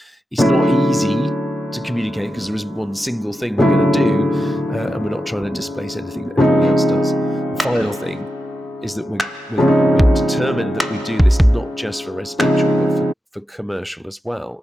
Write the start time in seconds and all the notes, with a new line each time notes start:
0.38 D3 F#3 A3 C#4 E4
3.58 C#3 F#3 A3 C#4 E4
3.65 D3
6.37 C#3 F3 G#3 C4 D#4
7.60 finger snap
9.20 finger snap
9.58 C#3 F3 G#3 C4 C#4
9.68 D#4
10.00 kick
10.80 finger snap
11.20 kick
11.40 kick
12.39 C#3 F3 G#3 C4 D#4, finger snap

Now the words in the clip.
it's not easy to communicate because there isn't one single thing we're going to do, uh, and we're not trying to displace anything that anybody else does. And final thing is that we're, we're, we're determined that we do this not just for residential, but for, for commercial as well.